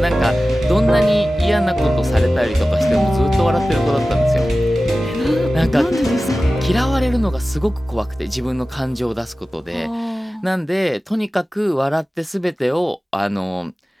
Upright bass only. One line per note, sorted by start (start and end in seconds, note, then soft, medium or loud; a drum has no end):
0.00 0.21 G#1 medium
0.21 0.59 A#1 medium
0.61 0.99 C2 medium
0.99 1.37 D2 medium
1.38 1.76 D#2 medium
1.76 2.15 C2 medium
2.15 2.40 F2 medium
2.41 muted upright bass stroke soft
2.53 2.91 D#2 medium
2.92 3.30 C2 medium
3.32 3.70 G1 medium
3.70 4.08 A#1 medium
4.10 4.47 C2 medium
4.48 4.85 A#1 medium
4.86 5.11 G#1 medium
5.12 muted upright bass stroke soft
5.24 5.62 C2 medium
5.63 5.88 D2 medium
5.89 muted upright bass stroke soft
6.02 6.40 D#2 medium
6.41 9.88 C2 medium